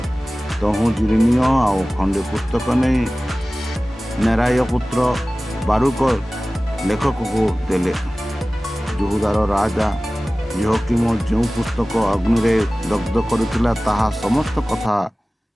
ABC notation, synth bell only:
X:1
M:4/4
L:1/16
Q:1/4=129
K:A
V:1 name="Synth bell"
z16 | z16 | z8 z2 c'2 z a3- | a a2 z6 z f4 f f |
z8 z2 c'2 z a3- | a z3 =f f a3 z6 z | z8 z2 c'2 z a3- | a a2 z6 z f4 f f |]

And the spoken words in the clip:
ତହୁଁ ଜିରିମିୟ ଆଉ ଖଣ୍ଡେ ପୁସ୍ତକ ନେଇ ନେରାୟ ପୁତ୍ର ବାରୁକ ଲେଖକକୁ ଦେଲେ। ଜୁହୁଦାର ରାଜା ଝିଅକିମ ଯେଉଁ ପୁସ୍ତକ ଅଗ୍ନିରେ ଦଗ୍ଧ କରିଥିଲା ତାହା ସମସ୍ତ କଥା